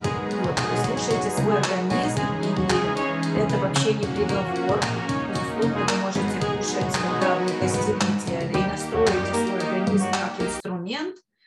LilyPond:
<<
  \new Staff \with { instrumentName = "Analog synth pad" } { \time 4/4 \key gis \minor \tempo 4 = 113 << { <gis fis' ais' b'>1 | <cis e gis'>2.~ <cis e gis'>8 <ais fis'>8~ | <ais fis'>2.~ <ais fis'>8 <gis ais' b'>8~ | <gis ais' b'>1 |
<ais g'>1 | } \\ { dis'1 | cis'1~ | cis'2.~ cis'8 dis'8~ | dis'1~ |
dis'1 | } >> }
  \new Staff \with { instrumentName = "Horn section" } { \time 4/4 \key gis \minor <gis gis'>16 r8 <fis fis'>16 <gis gis'>8 <fis fis'>16 r16 <fis fis'>16 r8 <gis gis'>16 <fis fis'>16 r16 <fis fis'>16 r16 | <gis gis'>16 r8 <fis fis'>16 <gis gis'>8 <cis' cis''>16 r8. <b b'>16 r4 r16 | <ais ais'>16 r8 <gis gis'>16 <ais ais'>8 <cis' cis''>16 r16 <fis fis'>16 r8 <gis gis'>16 <ais ais'>16 r16 <b b'>16 r16 | <gis gis'>16 r8 <fis fis'>16 <gis gis'>8 <cis' cis''>16 r8. <b b'>16 r4 r16 |
<g g'>16 r8 <fis fis'>16 <g g'>8 <ais ais'>16 r16 <dis dis'>16 r8 <fis fis'>16 <g g'>16 r16 <ais ais'>16 r16 | }
  \new Staff \with { instrumentName = "Analog polysynth" } { \time 4/4 \key gis \minor <fis gis b dis' gis'>8. r8 <fis gis b dis' gis'>16 <fis gis b dis' gis'>4. r8 <fis gis b dis' gis'>16 r16 | <e gis cis' dis' gis'>8. r8 <e gis cis' dis' gis'>16 <e gis cis' dis' gis'>4. r8 <ais cis' fis'>8~ | <ais cis' fis'>4 r16 <ais cis' fis'>16 <ais cis' dis'>4. r8 <fis gis b dis' gis'>8~ | <fis gis b dis' gis'>4 r16 <fis gis b dis' fis'>16 <fis gis b dis' fis'>4. r4 |
<ais dis' g'>8. r8 <ais dis' g'>16 <ais dis' g'>4. r8 <ais dis' g'>16 r16 | }
  \new Staff \with { instrumentName = "Analog synth bass" } { \clef bass \time 4/4 \key gis \minor gis,,16 r8 gis,,16 b,,8 r4 cis,8 r8 b,,8 | cis,16 r8 dis,16 cis,8 r8. cis,16 cis8 cis16 r16 fis,,16 e,,16 | fis,,16 r8 gis,,16 ais,,8 r4 fis,,8 r8 gis,,8~ | gis,,16 r8 gis,,16 b,,8 r8. gis,,16 gis,8 gis,16 r16 fis,16 cis,16 |
dis,16 r8 dis,16 fis,8 r4 g,8 r8 b,,8 | }
  \new DrumStaff \with { instrumentName = "Drums" } \drummode { \time 4/4 <hh bd>8 hh16 bd16 <hc hh>8 <hh bd>16 hh16 <hh bd>8 hh8 <hc hh>8 hho16 hh16 | <hh bd>8 hh16 bd16 <hc hh>8 hh8 hh8 <hh bd>8 <hc hh>8 <hh bd>16 hh16 | <hh bd>8 hh16 bd16 <hc hh>8 <hh bd>8 <hh bd>8 hh8 <hc hh>8 hh16 hh16 | <hh bd>8 hh16 bd16 <hc hh>8 hh8 hh8 <hh bd>8 <hc hh>8 <hh bd>16 hh16 |
hh8 hh8 <hc hh>8 hh16 hh16 hh8 hh8 <hc hh>8 hho16 hh16 | }
>>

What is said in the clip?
Вот, слушайте свой организм и это вообще не приговор. Безусловно, вы можете кушать, когда вы достигнете и настроите свой организм как инструмент.